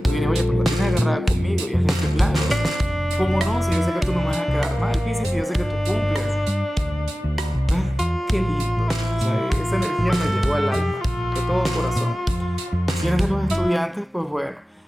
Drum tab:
HH |x-x-x-x-x-x-x-x---|x-x-x-x-x-x-x-x-x-|x-x-x-x-x-x-x-x-x-|x-x-x-x-x-x-x-x-x-|
SD |----o-------o--ooo|----r-------r-----|----r-------r-----|----o-------o-----|
BD |o-------o-----o---|o-------o-----o---|o-------o-----o---|o-------o-----o---|

HH |x-x-x-x-x-x-x-x-x-|
SD |----o-------o-----|
BD |o-------o-----o---|